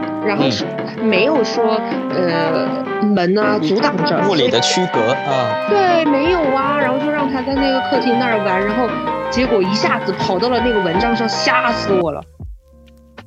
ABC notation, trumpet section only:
X:1
M:4/4
L:1/8
Q:1/4=160
K:Gm
V:1 name="Trumpet section"
z8 | z8 | z8 | [d^f]2 [dg]2 [ce]3 [Bd] |
[Ac]2 [Ac] [Ad]3 z2 | [d^f]2 [dg]2 [ce]3 [Bd] | [Ac]2 [Ad] [Ac]3 z2 | [d^f]2 [dg]2 [ce]3 [Bd] |]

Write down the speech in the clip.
然后是没有说呃门啊阻挡着物理的区隔啊，对，没有啊，然后就让他在那个客厅那儿玩，然后结果一下子跑到了那个蚊帐上，吓死我了。